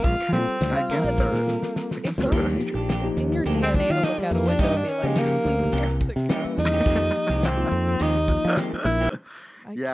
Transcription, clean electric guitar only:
X:1
M:4/4
L:1/16
Q:1/4=106
K:Bb
V:1 name="Clean electric guitar"
z16 | [K:Eb] [B,DG] z2 [DG] [B,DG] z3 [B,DG] z3 [B,DG] z2 [DG] | [F,B,_DG] z2 [B,DG] [F,B,DG] z3 [=E,B,DG] z3 [E,B,DG] z2 [B,DG] | [E,A,CG] z2 [A,CG] [E,A,CG] z3 [E,A,CG] z3 [E,A,CG] z2 [A,CG] |]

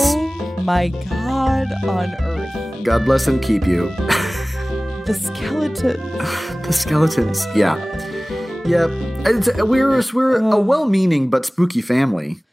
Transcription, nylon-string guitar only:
X:1
M:4/4
L:1/8
Q:1/4=167
K:C
V:1 name="Nylon-string guitar"
z2 [FAc] z2 [FAc] [FAc] z | z2 [DGB] z2 [DGA] [DGB] z | z2 [EGc] z2 [EGc] [EGd] z | z2 [EGc] z2 [EGc] [EGc] z |
z2 [FAc] z2 [FAc] [FAd] z | z2 [DGB] z2 [DGA] [DGB] z | z2 [EGc] z2 [EGc] [EGB] z |]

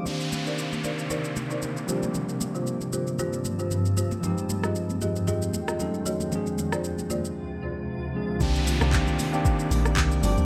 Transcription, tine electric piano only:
X:1
M:4/4
L:1/16
Q:"Swing 16ths" 1/4=115
K:Cm
V:1 name="Tine electric piano"
[E,B,CDG]12- [E,B,CDG]2 [F,G,CDG]2- | [F,G,CDG]12- [F,G,CDG]2 z2 | [F,A,CEG]12 [^F,=A,^C^D=A]4 | [F,A,CDA]12- [F,A,CDA]2 [F,A,CDA]2 |
[E,B,CDG]2 z [E,B,CDG]3 z [E,B,CDG]6 z [F,G,CD^FG]2 |]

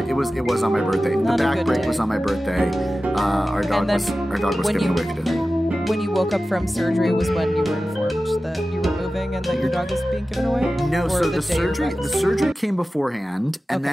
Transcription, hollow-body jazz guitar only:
X:1
M:4/4
L:1/8
Q:"Swing" 1/4=134
K:Eb
V:1 name="Hollow-body jazz guitar"
z3 [E,G,_D^F]3 z [E,G,DF] | z3 [E,G,_D^F]2 [E,G,DF] z2 | z2 [A,^CD] z2 [A,CD] z2 | z [A,^CD] z6 |
z2 [F,=A,E^G] z4 [F,A,EG] | z6 z [^G,_D=D] | z6 z [A,^CD] |]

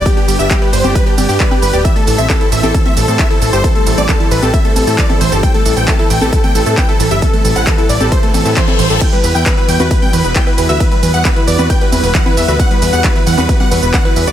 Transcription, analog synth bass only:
X:1
M:4/4
L:1/16
Q:1/4=134
K:Ador
V:1 name="Analog synth bass" clef=bass
z2 G,,, G,,, z2 G,,, G,,, z2 G,,, G,, z2 G,,, D,,, | z2 A,,, A,,, z2 A,,, A,,, z2 A,,, A,, z2 A,,, G,,, | z2 A,,, A,,, z2 A,,, A,,, z2 A,,, A,, z2 A,,, G,,, | z2 A,,, A,,, z2 A,,, A,,, z2 A,,, A,, z2 A,,, G,,, |
z2 A,,, A,,, z2 A,,, A,,, z2 A,,, A,, z2 A,,, A,,, | z2 E,, E,, z2 E,, E,, z2 E,, E,,, z2 E,, D,, | z2 E,, E,, z2 E,, E,, z2 E,, E,,, z2 E,, D,, | z2 E,, E,, z2 E,, E,, z2 E,, E,,, z2 E,, D,, |]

